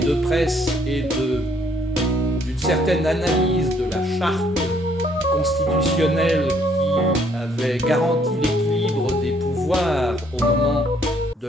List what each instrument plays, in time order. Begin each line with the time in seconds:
0.01 tonewheel organ B1 F4, kick, ride
0.47 tonewheel organ F#4
0.66 tonewheel organ A#1 D#4, kick, snare, hi-hat pedal, ride
1.04 tonewheel organ C#4
1.10 tonewheel organ A#1 D#4, snare, ride
1.32 tonewheel organ G#1
1.96 tonewheel organ B1, hollow-body jazz guitar F#3 B3 D#4, kick, snare, hi-hat pedal, ride
2.41 ride
2.62 tonewheel organ D#2 A#4, hollow-body jazz guitar D#3 A#3 C#4 F#4, kick, ride
3.08 tonewheel organ G#4
3.26 tonewheel organ C#2 F#4, hollow-body jazz guitar D#3 A#3 C#4 F#4, kick, snare, hi-hat pedal, ride
3.47 tonewheel organ A#1
3.70 tonewheel organ F#1, ride
3.91 tonewheel organ F#2 F#4, kick, ride
4.28 tonewheel organ G4
4.39 tonewheel organ G#4
4.56 tonewheel organ F2, kick, snare, hi-hat pedal, ride
4.60 tonewheel organ A#4
5.00 ride
5.04 tonewheel organ D#5
5.21 tonewheel organ D#2 C#5, kick, ride
5.66 hollow-body jazz guitar D#3 A#3 C#4 F#4
5.85 tonewheel organ F2, kick, snare, hi-hat pedal, ride
6.29 ride
6.50 tonewheel organ F#2, kick, ride
6.96 hollow-body jazz guitar D#3 A#3 C#4 F#4
7.14 tonewheel organ A#2, kick, snare, hi-hat pedal, ride
7.58 snare, ride
7.79 tonewheel organ B2 B4, hollow-body jazz guitar A3 D#4, kick, ride
8.26 tonewheel organ A4
8.44 tonewheel organ A2, kick, snare, hi-hat pedal, ride
8.48 tonewheel organ G#4
8.84 tonewheel organ A4, ride
8.93 tonewheel organ G#4
9.00 tonewheel organ F#4
9.05 tonewheel organ F2 G#4, kick, ride
9.12 tonewheel organ G#4
9.57 tonewheel organ F#4
9.74 tonewheel organ D#2, kick, snare, hi-hat pedal, ride
10.18 ride
10.38 tonewheel organ A#1, hollow-body jazz guitar G#3 B3 D4, kick, ride
10.42 tonewheel organ D5
10.86 tonewheel organ B4
11.02 tonewheel organ G#1 A#4, kick, snare, hi-hat pedal, ride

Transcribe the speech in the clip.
de presse et d'une certaine analyse de la charte constitutionnelle qui avait garanti l'équilibre des pouvoirs au moment de